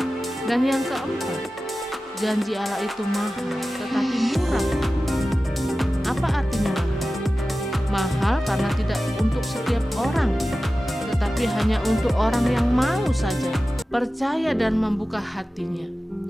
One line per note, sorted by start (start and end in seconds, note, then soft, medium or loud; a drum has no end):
0.00 0.32 C2 medium
0.00 0.19 C3 medium
0.00 3.83 C3 medium
0.00 0.19 C4 medium
0.00 0.44 C4 medium
0.00 0.44 D4 medium
0.00 0.19 F4 medium
0.00 3.83 F4 medium
0.00 3.83 G4 medium
0.00 0.50 A4 loud
0.00 0.19 D5 medium
0.00 0.39 D5 medium
0.00 riser medium
0.24 open hi-hat medium
0.24 shaker medium
0.37 0.46 C2 medium
0.37 low conga medium
0.37 shaker soft
0.48 0.82 C3 medium
0.48 0.82 G3 medium
0.48 3.83 C4 medium
0.48 0.82 F4 medium
0.48 0.57 G4 loud
0.48 3.83 A4 medium
0.48 0.82 A4 loud
0.48 1.11 C5 loud
0.48 kick loud
0.48 shaker soft
0.61 0.69 C4 medium
0.72 1.05 C2 medium
0.72 0.82 C4 medium
0.72 open hi-hat loud
0.72 shaker medium
0.85 1.18 C3 loud
0.85 1.18 G3 medium
0.85 0.93 F4 medium
0.85 1.18 F4 medium
0.85 1.18 A4 loud
0.85 low conga medium
0.85 shaker soft
0.96 1.06 C4 medium
0.96 kick loud
0.96 clap loud
0.96 shaker soft
1.09 1.41 C2 medium
1.09 1.18 G4 medium
1.21 1.33 C3 loud
1.21 1.33 G3 medium
1.21 1.30 C4 medium
1.21 1.33 F4 medium
1.21 1.84 A4 loud
1.21 1.33 C5 loud
1.21 open hi-hat medium
1.21 shaker medium
1.33 1.42 C4 medium
1.33 high conga medium
1.33 shaker soft
1.45 1.77 C2 loud
1.45 1.54 A4 medium
1.45 kick loud
1.45 shaker soft
1.57 1.69 C3 medium
1.57 1.69 G3 medium
1.57 1.66 C4 medium
1.57 1.69 F4 medium
1.57 1.69 A4 medium
1.57 cross-stick medium
1.57 low conga medium
1.57 shaker soft
1.69 1.78 C4 medium
1.69 open hi-hat loud
1.69 shaker medium
1.82 1.90 A4 loud
1.82 shaker soft
1.93 2.26 C2 medium
1.93 2.12 C3 medium
1.93 2.12 G3 medium
1.93 2.03 C4 medium
1.93 2.12 F4 medium
1.93 2.12 A4 medium
1.93 kick loud
1.93 clap loud
1.93 shaker soft
2.06 2.14 C4 medium
2.17 2.27 A4 medium
2.17 open hi-hat medium
2.17 high conga medium
2.17 shaker medium
2.30 2.62 C2 medium
2.30 2.39 C4 medium
2.30 shaker soft
2.42 2.75 C3 medium
2.42 2.75 G3 medium
2.42 2.75 F4 medium
2.42 4.26 G4 loud
2.42 2.51 A4 loud
2.42 2.75 A4 loud
2.42 kick loud
2.42 shaker soft
2.54 2.63 C4 medium
2.54 shaker soft
2.66 2.76 G1 loud
2.66 2.75 C4 medium
2.66 open hi-hat loud
2.66 shaker medium
2.78 3.11 C3 loud
2.78 3.11 G3 medium
2.78 2.87 C4 medium
2.78 3.11 F4 medium
2.78 3.11 A4 loud
2.78 low conga medium
2.78 shaker soft
2.90 2.99 A4 medium
2.90 kick loud
2.90 clap loud
2.90 shaker soft
3.03 3.12 C2 medium
3.03 3.11 C4 medium
3.03 shaker soft
3.14 3.26 C3 medium
3.14 3.26 G3 medium
3.14 3.23 C4 medium
3.14 3.26 F4 medium
3.14 3.26 C5 loud
3.14 open hi-hat medium
3.14 low conga medium
3.14 shaker medium
3.27 3.35 G4 loud
3.27 high conga medium
3.27 shaker soft
3.38 3.71 C2 loud
3.38 3.48 C4 medium
3.38 kick loud
3.38 reverse cymbal medium
3.38 shaker soft
3.51 3.60 C3 medium
3.51 3.60 G3 medium
3.51 3.60 C4 medium
3.51 3.60 F4 medium
3.51 3.60 A4 loud
3.51 cross-stick medium
3.51 clap soft
3.51 shaker soft
3.63 3.82 C3 medium
3.63 3.82 G3 medium
3.63 3.87 F4 medium
3.63 3.82 F4 medium
3.63 3.82 C5 medium
3.63 open hi-hat loud
3.63 high conga medium
3.63 shaker medium
3.75 cross-stick medium
3.75 shaker soft
4.35 13.82 C3 medium
4.35 4.69 C3 medium
4.35 13.82 C4 medium
4.35 4.69 C4 medium
4.35 12.05 D#4 medium
4.35 4.44 D#4 loud
4.35 4.69 D#4 medium
4.35 12.05 G4 medium
4.35 13.82 C5 medium
4.35 4.99 C5 loud
4.35 4.69 D5 loud
4.35 kick loud
4.35 crash loud
4.35 impact medium
4.35 shaker soft
4.48 4.56 G3 medium
4.59 4.92 C2 loud
4.59 4.69 G3 medium
4.59 open hi-hat loud
4.59 shaker medium
4.72 5.05 C3 loud
4.72 5.05 C4 medium
4.72 4.80 D4 medium
4.72 5.05 D#4 medium
4.72 5.05 D5 loud
4.72 cross-stick medium
4.72 low conga medium
4.72 shaker soft
4.83 4.93 G3 medium
4.83 kick loud
4.83 clap loud
4.83 shaker soft
4.96 5.28 A#1 medium
4.96 5.05 D#4 medium
5.08 5.20 C3 loud
5.08 5.17 G3 medium
5.08 5.20 C4 medium
5.08 5.20 D#4 medium
5.08 5.71 A#4 loud
5.08 5.20 D#5 loud
5.08 open hi-hat loud
5.08 shaker medium
5.20 5.29 G3 medium
5.20 high conga medium
5.20 shaker soft
5.32 5.65 C2 loud
5.32 5.41 G4 loud
5.32 kick loud
5.32 shaker soft
5.44 5.56 C3 medium
5.44 5.53 G3 medium
5.44 5.56 C4 medium
5.44 5.56 D#4 medium
5.44 5.56 D5 medium
5.44 low conga medium
5.44 shaker soft
5.56 5.65 G3 medium
5.56 open hi-hat loud
5.56 shaker medium
5.69 5.77 G4 loud
5.69 shaker soft
5.80 6.13 C2 medium
5.80 5.99 C3 medium
5.80 5.90 G3 medium
5.80 5.99 C4 medium
5.80 5.99 D#4 medium
5.80 5.99 D5 medium
5.80 kick loud
5.80 clap loud
5.80 shaker soft
5.93 6.01 G3 medium
5.93 shaker soft
6.04 6.14 F4 medium
6.04 open hi-hat medium
6.04 high conga medium
6.04 shaker medium
6.17 6.49 C2 medium
6.17 6.26 G3 medium
6.17 cross-stick medium
6.17 shaker soft
6.29 6.63 C3 medium
6.29 6.63 C4 medium
6.29 6.63 D#4 medium
6.29 8.13 G4 loud
6.29 6.38 G4 medium
6.29 6.63 D5 loud
6.29 kick loud
6.29 shaker soft
6.41 6.50 G3 medium
6.53 6.63 G1 loud
6.53 6.62 G3 medium
6.53 open hi-hat loud
6.53 shaker medium
6.65 6.99 C3 loud
6.65 6.74 G3 medium
6.65 6.99 C4 medium
6.65 6.99 D#4 medium
6.65 6.99 D5 loud
6.65 cross-stick medium
6.65 low conga medium
6.65 shaker soft
6.77 6.86 F4 loud
6.77 kick loud
6.77 clap loud
6.77 shaker soft
6.90 6.99 C2 medium
6.90 6.98 G3 medium
7.01 7.14 C3 loud
7.01 7.11 G3 medium
7.01 7.14 C4 medium
7.01 7.14 D#4 medium
7.01 7.14 D#5 loud
7.01 open hi-hat loud
7.01 low conga medium
7.01 shaker medium
7.14 7.22 A4 loud
7.14 high conga medium
7.14 shaker soft
7.26 7.58 C2 loud
7.26 7.35 G3 medium
7.26 kick loud
7.26 shaker soft
7.38 7.49 C3 medium
7.38 7.47 G3 medium
7.38 7.49 C4 medium
7.38 7.49 D#4 medium
7.38 7.49 D5 medium
7.38 clap soft
7.38 shaker soft
7.50 8.13 A4 medium
7.50 cross-stick medium
7.50 open hi-hat loud
7.50 high conga medium
7.50 shaker medium
7.63 shaker soft
7.74 8.06 C2 medium
7.74 7.93 C3 medium
7.74 7.93 C4 medium
7.74 7.93 D#4 medium
7.74 7.93 D5 medium
7.74 kick loud
7.74 clap loud
7.74 shaker soft
7.87 shaker soft
7.98 open hi-hat loud
7.98 shaker medium
8.10 8.20 C2 medium
8.10 low conga medium
8.10 shaker soft
8.22 8.56 C3 medium
8.22 8.56 C4 medium
8.22 8.56 D#4 medium
8.22 8.32 G4 loud
8.22 8.56 D#5 loud
8.22 8.86 D#5 loud
8.22 kick loud
8.22 shaker soft
8.35 8.43 C4 medium
8.46 8.79 C2 loud
8.46 8.56 C4 medium
8.46 open hi-hat loud
8.46 shaker medium
8.59 8.92 C3 loud
8.59 8.92 C4 medium
8.59 8.92 D#4 medium
8.59 8.68 F4 medium
8.59 8.92 D5 loud
8.59 cross-stick medium
8.59 low conga medium
8.59 shaker soft
8.70 8.80 C4 medium
8.70 kick loud
8.70 clap loud
8.70 shaker soft
8.83 9.15 A#1 medium
8.83 8.92 G4 medium
8.95 9.07 C3 loud
8.95 9.07 C4 medium
8.95 9.04 C4 medium
8.95 9.07 D#4 medium
8.95 9.58 D5 loud
8.95 9.07 D#5 loud
8.95 open hi-hat loud
8.95 shaker medium
9.08 9.16 C4 medium
9.08 high conga medium
9.08 shaker soft
9.19 9.52 C2 loud
9.19 9.28 A#4 medium
9.19 kick loud
9.19 shaker soft
9.31 9.43 C3 medium
9.31 9.43 C4 medium
9.31 9.40 C4 medium
9.31 9.43 D#4 medium
9.31 9.43 D5 loud
9.31 low conga loud
9.31 shaker soft
9.43 9.53 C4 medium
9.43 open hi-hat loud
9.43 shaker medium
9.56 9.64 A#4 loud
9.56 shaker soft
9.67 10.00 C2 medium
9.67 9.86 C3 medium
9.67 9.77 C4 medium
9.67 9.86 C4 medium
9.67 9.86 D#4 medium
9.67 9.86 D5 medium
9.67 kick loud
9.67 clap loud
9.67 shaker soft
9.80 9.89 C4 medium
9.80 shaker soft
9.92 10.01 A4 medium
9.92 open hi-hat medium
9.92 high conga medium
9.92 shaker medium
10.04 10.36 C2 medium
10.04 10.13 C4 medium
10.04 cross-stick medium
10.04 shaker soft
10.16 10.50 C3 medium
10.16 10.50 C4 medium
10.16 10.50 D#4 medium
10.16 10.25 A#4 medium
10.16 10.50 D5 loud
10.16 12.11 F5 loud
10.16 kick loud
10.16 shaker soft
10.28 10.37 C4 medium
10.40 10.50 G1 loud
10.40 10.49 C4 medium
10.40 open hi-hat loud
10.40 shaker medium
10.52 10.86 C3 loud
10.52 10.61 C4 medium
10.52 10.86 C4 medium
10.52 10.86 D#4 medium
10.52 10.86 D5 loud
10.52 cross-stick medium
10.52 high conga medium
10.52 low conga medium
10.52 shaker soft
10.64 10.73 A4 medium
10.64 kick loud
10.64 clap loud
10.64 shaker soft
10.77 10.86 C2 medium
10.77 10.85 C4 medium
10.88 11.01 C3 medium
10.88 11.01 C4 medium
10.88 10.98 C4 medium
10.88 11.01 D#4 medium
10.88 11.01 D#5 loud
10.88 open hi-hat loud
10.88 low conga loud
10.88 shaker medium
11.01 11.10 A#4 loud
11.01 high conga medium
11.01 shaker soft
11.13 11.45 C2 loud
11.13 11.22 C4 medium
11.13 kick loud
11.13 shaker soft
11.25 11.34 C3 medium
11.25 11.34 C4 medium
11.25 11.34 D#4 medium
11.25 11.34 D5 loud
11.25 clap soft
11.25 shaker soft
11.36 11.56 C3 medium
11.36 11.56 C4 medium
11.36 11.56 D#4 medium
11.36 12.00 C5 loud
11.36 11.56 D#5 medium
11.36 cross-stick medium
11.36 open hi-hat loud
11.36 high conga medium
11.36 shaker medium
11.50 shaker soft
11.61 11.94 C2 medium
11.61 kick loud
11.61 clap loud
11.61 shaker soft
11.74 12.07 C3 medium
11.74 12.07 C4 medium
11.74 12.07 D#4 medium
11.74 12.07 D5 loud
11.74 shaker soft
11.85 open hi-hat loud
11.85 shaker medium
11.97 12.07 C2 medium
11.97 low conga medium
11.97 shaker soft
12.09 12.43 C3 medium
12.09 12.43 C4 medium
12.09 12.43 F4 medium
12.09 13.82 F4 medium
12.09 12.19 A4 loud
12.09 13.82 A4 medium
12.09 12.43 D5 loud
12.09 12.73 D5 loud
12.09 kick loud
12.09 shaker soft
12.22 12.31 D4 medium
12.34 12.66 C2 loud
12.34 12.43 D4 medium
12.34 open hi-hat loud
12.34 shaker medium
12.46 12.79 C3 loud
12.46 12.79 C4 medium
12.46 12.79 F4 medium
12.46 12.55 G4 medium
12.46 12.79 D5 loud
12.46 cross-stick medium
12.46 low conga medium
12.46 shaker soft
12.58 12.67 D4 medium
12.58 kick loud
12.58 clap loud
12.58 shaker soft
12.70 13.02 C2 medium
12.70 12.79 A4 loud
12.82 12.94 C3 loud
12.82 12.94 C4 medium
12.82 12.91 D4 medium
12.82 12.94 F4 medium
12.82 13.45 C5 loud
12.82 12.94 F5 loud
12.82 open hi-hat medium
12.82 shaker medium
12.95 13.03 D4 medium
12.95 high conga medium
12.95 shaker soft
13.06 13.39 C2 loud
13.06 13.15 C5 loud
13.06 kick loud
13.06 shaker soft
13.19 13.30 C3 medium
13.19 13.30 C4 medium
13.19 13.27 D4 medium
13.19 13.30 F4 medium
13.19 13.30 D5 medium
13.19 low conga medium
13.19 shaker soft
13.30 13.40 D4 medium
13.30 open hi-hat loud
13.30 shaker medium
13.43 13.52 C5 loud
13.43 shaker soft
13.54 13.82 C2 medium
13.54 13.74 C3 medium
13.54 13.74 C4 medium
13.54 13.64 D4 medium
13.54 13.74 F4 medium
13.54 13.74 D5 medium
13.54 kick loud
13.54 clap loud
13.54 shaker soft
13.67 13.76 D4 medium
13.67 shaker soft
13.79 13.82 A#4 medium
13.79 open hi-hat medium
13.79 high conga medium
13.79 shaker medium